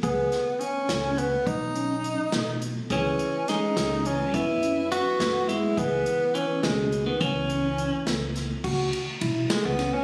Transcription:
<<
  \new Staff \with { instrumentName = "Tenor saxophone" } { \time 5/8 \key cis \minor \tempo 4 = 105 b4 cis'4 b8 | dis'2 r8 | cis'4 dis'4 cis'8 | e'4 fis'4 e'8 |
b4 cis'8 gis8. b16 | cis'4. r4 | r4. gis16 b8 cis'16 | }
  \new Staff \with { instrumentName = "Tine electric piano" } { \time 5/8 \key cis \minor gis'4 cis'8 cis'4 | b8 cis'4 b4 | gis'4 cis'8 cis'4 | b8 cis'4 b4 |
gis'4 cis'8 cis'4 | b8 cis'4 b4 | fis'4 e'4 cis'8 | }
  \new Staff \with { instrumentName = "Clean electric guitar" } { \clef bass \time 5/8 \key cis \minor r2 r8 | r2 r8 | e4 gis4 e8 | b4 b4 gis8 |
e4 e8 b,8. dis16 | e4. r4 | r2 r8 | }
  \new Staff \with { instrumentName = "Upright bass" } { \clef bass \time 5/8 \key cis \minor cis,8 r4 cis,4 | b,,4. b,,4 | cis,8 r4 cis,4 | fis,4. fis,4 |
cis,8 r4 cis,4 | cis,4. cis,4 | cis,8 r8 b,,8 r16 cis,8 r16 | }
  \new DrumStaff \with { instrumentName = "Drums" } \drummode { \time 5/8 <hh bd>8 <hh sn>8 hh8 <hh sn>8 hh8 | <hh bd>8 hh8 hh8 <hh sn>8 hh8 | <hh bd>8 hh8 <hh sn>8 <hh sn>8 hh8 | <hh bd>8 hh8 hh8 <hh sn>8 hh8 |
<hh bd>8 hh8 hh8 <hh sn>8 hh8 | <hh bd>8 hh8 hh8 <hh sn>8 <hh sn>8 | <cymc bd>8 cymr8 cymr8 <cymr sn>8 <cymr sn>8 | }
>>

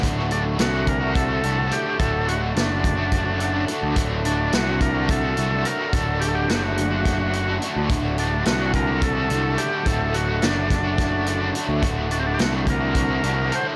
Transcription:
<<
  \new Staff \with { instrumentName = "Transistor combo organ" } { \time 7/8 \key d \major \tempo 4 = 107 r8 d'8 fis'8 bes'8 a'4 g'8 | a'8 fis'8 d'2 r8 | r8 d'8 fis'8 bes'8 a'4 bes'8 | a'8 g'32 a'32 g'16 fis'32 g'32 fis'4.~ fis'16 r8 |
r8 d'8 fis'8 bes'8 a'4 g'8 | a'8 fis'8 d'2 r8 | r8 d'32 c'32 d'32 g'32 fis'8 bes'4. c''8 | }
  \new Staff \with { instrumentName = "String machine" } { \time 7/8 \key d \major <d' fis' a''>2.~ <d' fis' a''>8~ | <d' fis' a''>2.~ <d' fis' a''>8~ | <d' fis' a''>2.~ <d' fis' a''>8~ | <d' fis' a''>2.~ <d' fis' a''>8~ |
<d' fis' a''>2.~ <d' fis' a''>8~ | <d' fis' a''>2.~ <d' fis' a''>8~ | <d' fis' a''>2.~ <d' fis' a''>8 | }
  \new Staff \with { instrumentName = "Overdriven electric guitar" } { \time 7/8 \key d \major <d, a, d a fis'>8 <a, d a fis'>8 <d, a, d a fis'>16 <d a fis'>8 <d a fis'>8 <d a fis'>16 <a, d a fis'>16 <d a fis'>16 <d, a, d a fis'>16 <d a fis'>16 | <d, a, d a fis'>8 <a, d a fis'>8 <d, a, d a fis'>16 <d a fis'>8 <d a fis'>8 <d a fis'>16 <a, d a fis'>16 <d a fis'>16 <d, a, d a fis'>16 <d a fis'>16 | <d, a, d a fis'>8 <a, d a fis'>8 <d, a, d a fis'>16 <d a fis'>8 <d a fis'>8 <d a fis'>16 <a, d a fis'>16 <d a fis'>16 <d, a, d a fis'>16 <d a fis'>16 | <d, a, d a fis'>8 <a, d a fis'>8 <d, a, d a fis'>16 <d a fis'>8 <d a fis'>8 <d a fis'>16 <a, d a fis'>16 <d a fis'>16 <d, a, d a fis'>16 <d a fis'>16 |
<d, a, d a fis'>8 <a, d a fis'>8 <d, a, d a fis'>16 <d a fis'>8 <d a fis'>8 <d a fis'>16 <a, d a fis'>16 <d a fis'>16 <d, a, d a fis'>16 <d a fis'>16 | <d, a, d a fis'>8 <a, d a fis'>8 <d, a, d a fis'>16 <d a fis'>8 <d a fis'>8 <d a fis'>16 <a, d a fis'>16 <d a fis'>16 <d, a, d a fis'>16 <d a fis'>16 | <d, a, d a fis'>8 <a, d a fis'>8 <d, a, d a fis'>16 <d a fis'>8 <d a fis'>8 <d a fis'>16 <a, d a fis'>16 <d a fis'>16 <d, a, d a fis'>16 <d a fis'>16 | }
  \new Staff \with { instrumentName = "Picked electric bass" } { \clef bass \time 7/8 \key d \major d,,4 c,4. c,8 r8 | d,,4 fis,,2 r16 d,16 | d,,4 c,4. c,8 r8 | d,,4 fis,,2 r16 d,16 |
d,,4 c,4. c,8 r8 | d,,4 fis,,2 r16 d,16 | d,,4 c,4. c,8 r8 | }
  \new DrumStaff \with { instrumentName = "Drums" } \drummode { \time 7/8 <hh bd>8 hh8 <hh sn>8 <hh bd>8 <hh bd>8 hh8 hh8 | <hh bd>8 hh8 <hh sn>8 <hh bd>8 <hh bd>8 hh8 hh8 | <hh bd>8 hh8 <hh sn>8 <hh bd>8 <hh bd>8 hh8 hh8 | <hh bd>8 hh8 <hh sn>8 hh8 <hh bd sn>8 hh8 hh8 |
<hh bd>8 hh8 <hh sn>8 <hh bd>8 <hh bd>8 hh8 hh8 | <hh bd>8 hh8 <hh sn>8 <hh bd sn>8 <hh bd sn>8 hh8 hh8 | <hh bd>8 hh8 <hh sn>8 <hh bd>8 <hh bd>8 hh8 hh8 | }
>>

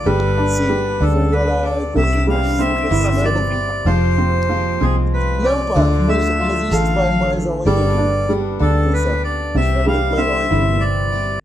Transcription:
<<
  \new Staff \with { instrumentName = "Accordion" } { \time 6/8 \key c \major \tempo 4. = 63 b'4. a'8 b'8 d''8 | e''8 f''8 e''4 d''4 | c''4. aes'8 b'8 d''8~ | d''8 e''4 f''4 r8 |
d''4 r8 a'8 b'8 d''8 | e''8 f''8 e''4 d''4 | }
  \new Staff \with { instrumentName = "Steel-string acoustic guitar" } { \time 6/8 \key c \major <g b d' a'>4 <g b d' a'>8 <g b d' a'>4 <b d' a'>8 | <c e g c' g'>4 <e g c' g'>8 <c e g c' g'>4 <g c' g'>8 | <f, c f aes c' g'>4 <f aes c' g'>8 <f, c f aes c'>4 <f aes c' g'>8 | <d a d' f'>4 <d a d' f'>8 <d a d' f'>4 <a d' f'>8 |
<g b d' a'>4 <g b d' a'>8 <g b d' a'>4 <b d' a'>8 | <c e g c' g'>4 <e g c' g'>8 <c e g c' g'>4 <g c' g'>8 | }
  \new Staff \with { instrumentName = "Upright piano" } { \time 6/8 \key c \major g8 d'8 g8 d'4. | c8 g8 c'8 e'4. | f8 c'8 f8 c'4. | d8 a8 f'8 a'4. |
g8 d'8 g8 d'4. | c8 g8 c'8 e'4. | }
  \new Staff \with { instrumentName = "Fingered electric bass" } { \clef bass \time 6/8 \key c \major g,,4. d,4. | c,4. g,,4. | f,,4. c,4. | d,4. a,,4. |
g,,4. d,4. | c,4. g,,4. | }
>>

